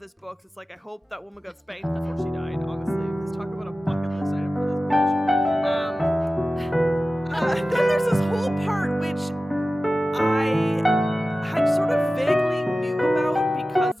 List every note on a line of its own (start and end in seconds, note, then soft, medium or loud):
1.83 3.84 E2 soft
2.18 3.50 B2 soft
2.53 3.84 E3 soft
2.87 3.85 G3 soft
3.87 5.95 G2 soft
4.21 5.59 D3 soft
4.56 5.95 B3 soft
4.90 5.96 D4 soft
4.90 5.26 G5 soft
4.90 5.24 A5 soft
5.28 6.03 F#5 medium
5.28 5.44 G5 soft
5.45 5.62 E5 soft
5.63 5.97 D5 soft
5.99 8.07 E2 soft
5.99 6.74 E5 soft
6.37 7.73 B2 soft
6.72 8.08 E3 soft
6.72 7.44 B4 soft
7.42 8.10 G3 soft
7.42 7.78 C5 soft
7.75 9.80 B4 medium
8.12 10.15 G2 soft
8.47 9.81 D3 soft
8.82 10.15 B3 soft
9.50 10.17 D4 soft
9.84 10.17 A4 soft
10.19 12.25 A2 soft
10.19 10.90 A4 medium
10.53 11.89 E3 soft
10.85 12.24 A3 soft
10.85 11.58 F#5 medium
11.57 12.27 D4 soft
11.57 11.94 E5 medium
11.91 12.29 D5 soft
12.27 13.92 B2 soft
12.27 13.03 D#5 medium
12.67 13.92 F#3 soft
12.99 13.92 D#4 soft
12.99 13.38 B4 soft
13.35 13.75 G5 soft
13.75 13.92 F#4 soft
13.75 13.92 F#5 medium